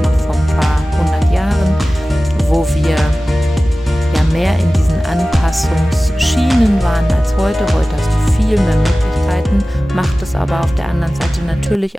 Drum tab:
HH |xxoxxxoxxxoxxxox|xxoxxxoxxxoxxxox|xxoxxxoxxxoxxxox|xxoxxxoxxxoxxxox|
SH |xxxxxxxxxxxxxxxx|xxxxxxxxxxxxxxxx|xxxxxxxxxxxxxxxx|xxxxxxxxxxxxxxxx|
CP |----x-------x---|----x-------x---|----x-------x---|----x-------x---|
SD |----o-------o---|----o-------o---|----o-------o---|----o-------o---|
BD |o---o---o---o---|o---o---o---o---|o---o---o---o---|o---o---o---o---|

HH |xx-xxx-xxx-xxx-x|
SH |----------------|
CP |----x-------x---|
SD |----o-------o---|
BD |o---o---o---o---|